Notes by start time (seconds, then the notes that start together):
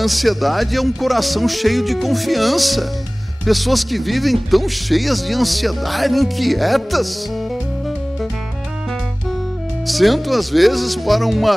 Already playing: C#2
0.12 snare, ride
0.25 G#1, kick, ride
0.48 snare
0.61 B1, kick, snare, hi-hat pedal, ride
0.72 G#1
0.83 F#1, kick
0.95 C#2, kick, ride
1.07 snare
1.19 C#4, snare
1.30 E2, kick, hi-hat pedal, ride
1.36 E4
1.53 A4, muted upright bass stroke, ride
1.66 F#2 G#4, kick, ride
1.88 F#4, kick
2.01 G#2, hi-hat pedal, ride
2.06 E4
2.23 C#4, muted upright bass stroke, snare, ride
2.36 E2, kick, ride
2.71 A1, kick, snare, hi-hat pedal, ride
2.93 kick, ride
3.06 G#1, kick, ride
3.28 muted upright bass stroke, kick
3.41 F#1, kick, hi-hat pedal, ride
3.63 ride
3.74 C#2, high tom
3.99 high tom
4.09 B1, snare, hi-hat pedal
4.21 G#1
4.33 F1, snare
4.45 F#1, kick, crash
4.80 G#1, kick, hi-hat pedal, ride
5.15 A1 C#4, kick, ride
5.40 E3
5.50 C#2 G#3, kick, hi-hat pedal, ride
5.72 C#4, snare, ride
5.85 E2 D4, kick, ride
6.08 C#4, snare
6.20 F#2 B3, kick, hi-hat pedal, ride
6.43 A3, snare, ride
6.56 G#2 G#3, kick
6.70 A3
6.77 muted upright bass stroke
6.83 G#3
6.90 E2 F#3, kick, hi-hat pedal, ride
7.15 G#3
7.25 A1 A3, kick, ride
7.49 B3
7.60 B1 C#4, kick, hi-hat pedal, ride
7.84 D4
7.95 C#2 C#4, kick, ride
8.17 A3, ride
8.30 A1 A3, kick, snare, hi-hat pedal, ride
8.52 C#4, kick, ride
8.64 G#1 D#4, kick, ride
8.87 B3, snare
8.99 G1, kick, hi-hat pedal, ride
9.21 F#4, kick, ride
9.33 F#1
9.58 E4
9.69 A#1, kick, hi-hat pedal, ride
9.91 D#4, ride
10.04 B1, kick, ride
10.39 C#2, kick, hi-hat pedal, ride
10.62 F#4, ride
10.74 D#2, kick, ride
10.96 E4, snare
11.09 A#2, kick, snare, hi-hat pedal, ride
11.32 D4, kick, ride
11.44 G#2